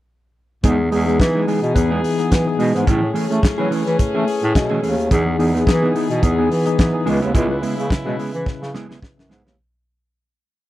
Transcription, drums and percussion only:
0.64 kick, closed hi-hat
0.92 open hi-hat
1.09 closed hi-hat
1.20 kick, snare, closed hi-hat
1.48 open hi-hat
1.64 closed hi-hat
1.76 kick, closed hi-hat
2.04 open hi-hat
2.19 closed hi-hat
2.31 kick, snare, closed hi-hat
2.60 open hi-hat
2.76 closed hi-hat
2.87 kick, closed hi-hat
3.16 open hi-hat
3.32 closed hi-hat
3.43 kick, snare, closed hi-hat
3.72 open hi-hat
3.87 closed hi-hat
3.99 kick, closed hi-hat
4.28 open hi-hat
4.42 closed hi-hat
4.55 kick, snare, closed hi-hat
4.84 open hi-hat
4.99 closed hi-hat
5.11 kick, closed hi-hat
5.40 open hi-hat
5.56 closed hi-hat
5.67 kick, snare, closed hi-hat
5.96 open hi-hat
6.10 closed hi-hat
6.23 kick, closed hi-hat
6.51 open hi-hat
6.66 closed hi-hat
6.79 kick, snare, closed hi-hat
7.07 open hi-hat
7.22 closed hi-hat
7.35 kick, closed hi-hat
7.63 open hi-hat
7.79 closed hi-hat
7.90 kick, snare, closed hi-hat
8.19 open hi-hat
8.34 closed hi-hat
8.46 kick, snare
8.63 snare
8.75 snare
8.91 snare
9.03 kick, snare
9.19 snare
9.31 snare
9.47 snare

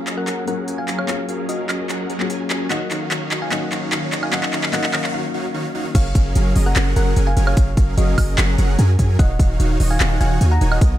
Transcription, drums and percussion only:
0.07 clap, closed hi-hat
0.27 clap, closed hi-hat
0.47 closed hi-hat
0.68 closed hi-hat
0.88 clap, closed hi-hat
0.99 high woodblock
1.08 clap, closed hi-hat
1.29 closed hi-hat
1.49 closed hi-hat
1.69 clap, closed hi-hat, high woodblock
1.89 clap, closed hi-hat
2.10 closed hi-hat
2.20 clap
2.30 closed hi-hat
2.50 clap, closed hi-hat
2.71 clap, closed hi-hat
2.91 clap, closed hi-hat
3.11 clap, closed hi-hat
3.31 clap, closed hi-hat
3.52 clap, closed hi-hat
3.72 clap, closed hi-hat
3.92 clap, closed hi-hat
4.12 clap, closed hi-hat
4.23 high woodblock
4.33 clap, closed hi-hat
4.43 clap
4.53 clap, closed hi-hat
4.63 clap
4.73 clap, closed hi-hat
4.84 clap
4.93 clap, closed hi-hat, high woodblock
5.04 clap
5.95 kick, closed hi-hat, crash
6.15 kick, closed hi-hat
6.35 closed hi-hat
6.56 open hi-hat
6.76 clap, closed hi-hat
6.96 closed hi-hat
7.16 closed hi-hat
7.37 closed hi-hat
7.47 high woodblock
7.57 kick, closed hi-hat
7.77 kick, closed hi-hat
7.98 closed hi-hat
8.18 kick, open hi-hat, high woodblock
8.38 clap, closed hi-hat
8.58 closed hi-hat
8.79 closed hi-hat
8.99 kick, closed hi-hat
9.19 kick, closed hi-hat
9.39 kick, closed hi-hat
9.60 closed hi-hat
9.80 open hi-hat
10.00 clap, closed hi-hat
10.21 closed hi-hat
10.41 closed hi-hat
10.61 closed hi-hat
10.72 high woodblock
10.81 kick, closed hi-hat

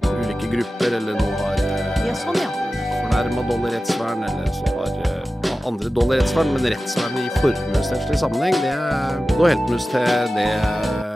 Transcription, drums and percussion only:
0.03 kick, closed hi-hat
0.23 closed hi-hat
0.41 closed hi-hat
0.60 snare, closed hi-hat
0.79 snare, closed hi-hat
1.00 closed hi-hat
1.19 kick, closed hi-hat
1.38 closed hi-hat
1.57 kick, closed hi-hat
1.77 closed hi-hat
1.96 kick, closed hi-hat
2.16 closed hi-hat
2.34 snare, closed hi-hat
2.53 closed hi-hat
2.73 open hi-hat
2.92 closed hi-hat
3.11 kick, closed hi-hat
3.32 closed hi-hat
3.50 closed hi-hat
3.69 snare, closed hi-hat
3.88 snare, closed hi-hat
4.08 closed hi-hat
4.27 closed hi-hat
4.46 kick, closed hi-hat
4.66 kick, closed hi-hat
4.86 closed hi-hat
5.05 kick, closed hi-hat
5.25 closed hi-hat
5.43 snare, closed hi-hat
5.62 closed hi-hat
5.82 closed hi-hat
6.00 kick, closed hi-hat
6.20 kick, crash
6.40 closed hi-hat
6.58 closed hi-hat
6.78 snare, closed hi-hat
6.96 snare, closed hi-hat
7.16 closed hi-hat
7.36 kick, closed hi-hat
7.55 closed hi-hat
7.74 kick, closed hi-hat
7.94 closed hi-hat
8.13 kick, closed hi-hat
8.33 closed hi-hat
8.52 snare, closed hi-hat
8.71 closed hi-hat
8.90 open hi-hat
9.09 closed hi-hat
9.29 kick, closed hi-hat
9.49 closed hi-hat
9.67 closed hi-hat
9.86 snare, closed hi-hat
10.06 snare, closed hi-hat
10.26 closed hi-hat
10.45 open hi-hat
10.63 kick, closed hi-hat
10.83 closed hi-hat

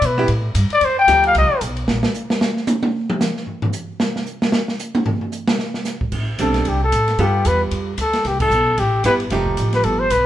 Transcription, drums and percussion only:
0.02 kick, hi-hat pedal, ride
0.28 ride
0.55 kick, hi-hat pedal, ride
0.70 ride
0.81 kick, ride
1.08 kick, hi-hat pedal, ride
1.24 ride
1.35 kick, ride
1.61 kick, hi-hat pedal, ride
1.76 ride
1.88 snare
2.03 snare
2.14 hi-hat pedal
2.30 snare
2.41 snare
2.57 snare
2.67 hi-hat pedal, high tom
2.83 high tom
3.10 mid tom
3.20 snare, hi-hat pedal
3.36 snare
3.47 floor tom
3.62 floor tom
3.73 hi-hat pedal
4.00 snare
4.16 snare
4.26 hi-hat pedal
4.42 snare
4.52 snare
4.68 snare
4.79 hi-hat pedal
4.95 high tom
5.06 floor tom
5.21 floor tom
5.32 hi-hat pedal
5.48 snare
5.59 snare
5.74 snare
5.85 snare, hi-hat pedal
6.01 kick
6.12 kick, crash
6.38 kick, hi-hat pedal, ride
6.54 snare, ride
6.65 kick, ride
6.92 kick, hi-hat pedal, ride
7.08 snare, ride
7.18 kick, ride
7.45 kick, hi-hat pedal, ride
7.71 kick, ride
7.98 kick, hi-hat pedal, ride
8.13 snare, ride
8.25 kick, snare, ride
8.40 kick, crash
8.51 hi-hat pedal
8.78 kick, ride
9.04 kick, hi-hat pedal, ride
9.20 ride
9.30 kick, snare, ride
9.46 kick
9.57 kick, hi-hat pedal, ride
9.73 snare, ride
9.83 kick, ride
10.10 kick, hi-hat pedal, ride

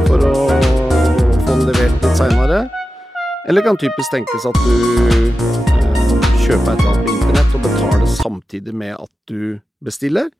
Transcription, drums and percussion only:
0.06 kick, closed hi-hat, tambourine, shaker
0.20 shaker
0.34 open hi-hat, shaker
0.48 shaker
0.62 kick, snare, clap, closed hi-hat, tambourine, shaker
0.76 shaker
0.90 open hi-hat, tambourine, shaker
1.05 shaker
1.18 kick, closed hi-hat, shaker
1.33 shaker
1.47 open hi-hat, tambourine, shaker
1.60 shaker
1.74 kick, snare, clap, closed hi-hat, tambourine, shaker
1.89 shaker
2.03 open hi-hat, tambourine, shaker
2.16 shaker
2.30 kick, snare
4.55 kick, closed hi-hat, crash, shaker
4.69 shaker
4.83 open hi-hat, shaker
4.97 shaker
5.11 kick, snare, clap, closed hi-hat, shaker
5.25 shaker
5.39 open hi-hat, shaker
5.53 shaker
5.67 kick, closed hi-hat, shaker
5.81 shaker
5.95 open hi-hat, shaker
6.09 shaker
6.23 kick, snare, clap, closed hi-hat, shaker
6.37 shaker
6.51 open hi-hat, shaker
6.65 shaker
6.79 kick, closed hi-hat, shaker
6.93 shaker
7.07 open hi-hat, shaker
7.21 shaker
7.35 kick, snare, clap, closed hi-hat, shaker
7.49 shaker
7.64 open hi-hat, shaker
7.78 shaker
7.91 kick, closed hi-hat, shaker
8.05 shaker
8.20 open hi-hat, shaker

